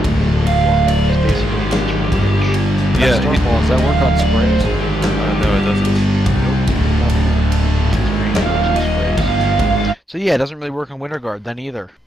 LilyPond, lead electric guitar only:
\new Staff \with { instrumentName = "Lead electric guitar" } { \time 4/4 \key g \mixolydian \tempo 4 = 72 r8 f''8 d''16 c''16 gis'16 g'16 g'4 r4 | r8 f''8 d''16 c''16 gis'16 g'16 g'4 r4 | r2 f''8 ees''8 f''4 | }